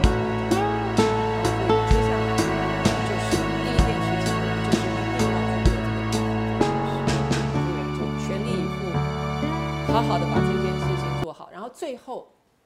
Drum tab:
HH |x-x-x-x-x-x-x-x-|x-x-x-x-x-x-----|----------------|
SD |----o-------o---|----o-------o-oo|----------------|
BD |o-------o-------|o-------o-------|----------------|